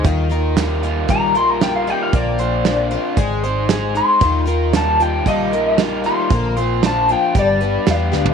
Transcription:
0.04 D#2 D#3 G3 A#3 D#4 F4, kick, closed hi-hat
0.29 A#3 D#4 F4 A#4, closed hi-hat
0.56 G3 A#3 D#4 F4, snare, closed hi-hat
0.83 A#3 D#4 F4, closed hi-hat
1.08 A#1 D#3 G3 A#3 D#4 F4 A#5, kick, closed hi-hat
1.35 A#3 D#4 F4 A#4 C6, closed hi-hat
1.50 A#5
1.61 G3 A#3 D#4 F4 G5, snare, closed hi-hat
1.76 F5
1.87 G3 A#3 D#4 F4 G5, closed hi-hat
2.03 F5
2.12 A#1 A#2 D3 F3 A#3 C4 F4 D5, kick, closed hi-hat
2.38 F3 A#3 C4 F4 C5, closed hi-hat
2.65 F3 A#3 C4 D4 F4, snare, closed hi-hat
2.91 F3 A#3 C4 F4, closed hi-hat
3.17 G#1 G#2 D#3 G#3 C4 D#4 G#4, kick, closed hi-hat
3.43 G#3 C4 D#4 G#4 C5, closed hi-hat
3.69 G#3 C4 D#4, snare, closed hi-hat
3.73 G#4
3.95 G#3 C4 D#4 G#4 C6, closed hi-hat
4.20 D#2 D#3 G3 A#3 D#4 F4, kick, closed hi-hat
4.46 A#3 D#4 F4 A#4, closed hi-hat
4.73 G3 A#3 D#4 F4 A5, snare, closed hi-hat
4.99 A#3 D#4 F4 G5, closed hi-hat
5.26 A#1 D#3 G3 A#3 D#4 F4 D#5, kick, closed hi-hat
5.51 A#3 D#4 F4 A#4, closed hi-hat
5.78 G3 A#3 D#4 F4, snare, closed hi-hat
6.04 G3 D#4 F4 C6, closed hi-hat
6.08 A#3
6.30 A#1 A#2 D3 F3 A#3 C4 F4, kick, closed hi-hat
6.57 A#3 C4 F4 C5, closed hi-hat
6.62 F3
6.82 F3 A#3 C4 D4, snare, closed hi-hat
6.86 F4 A5
7.09 F3 A#3 C4 F4 G5, closed hi-hat
7.35 G1 G2 D3 G3 B3 D4 G4, kick, closed hi-hat
7.39 D5
7.61 G3 B3 D4 G4 B4, closed hi-hat
7.87 E2 G3 B3 D4 G4, snare, closed hi-hat
7.91 F5
8.12 D2 G3 B3 D4 G4, snare
8.26 floor tom

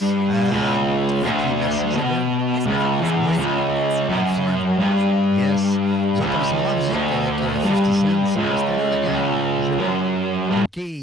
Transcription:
Already playing: G2
0.51 C#2
1.23 D2
1.95 B2
2.66 C#2
3.01 E2
3.37 C#2
4.09 F#2
4.79 G2
6.21 C#2
6.93 D2
7.64 G2
8.36 C#2
9.07 C#2
9.80 F#2
10.51 G2

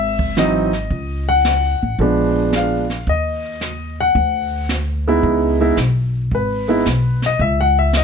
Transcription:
Already playing: G#1 E5
0.19 kick
0.37 E3 F#3 C4 D#4 D#5, snare, hi-hat pedal
0.73 snare
0.91 C#2, brush sweep, kick
1.29 F#5
1.45 snare, hi-hat pedal
1.82 A1
1.98 A#1 F3 G#3 B3 D4, brush sweep, kick
2.53 F5, snare, hi-hat pedal
2.90 snare
3.07 D#2 D#5, brush sweep, kick
3.61 snare, hi-hat pedal
4.01 F#5
4.15 D2, brush sweep, kick
4.69 snare, hi-hat pedal
5.08 G#3 B3 D#4 E4
5.23 C#2, brush sweep, kick
5.60 G#3 B3 D#4 E4
5.77 B1, snare, hi-hat pedal
6.31 G#1 B4, brush sweep, kick
6.68 G#3 B3 D#4 E4
6.86 B1, snare, hi-hat pedal
7.22 D#5, snare
7.39 C#2 E5, brush sweep, kick
7.61 F#5
7.79 E5
7.93 D#5, snare, hi-hat pedal

